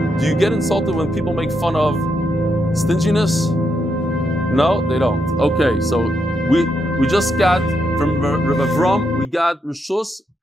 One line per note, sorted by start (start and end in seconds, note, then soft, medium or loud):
0.00 9.25 A2 medium
0.00 9.25 D3 medium
0.00 9.25 G3 medium
0.00 9.25 C4 medium
0.00 9.25 E4 medium
0.07 9.25 A1 medium
0.07 9.25 E2 medium
0.07 9.25 C5 medium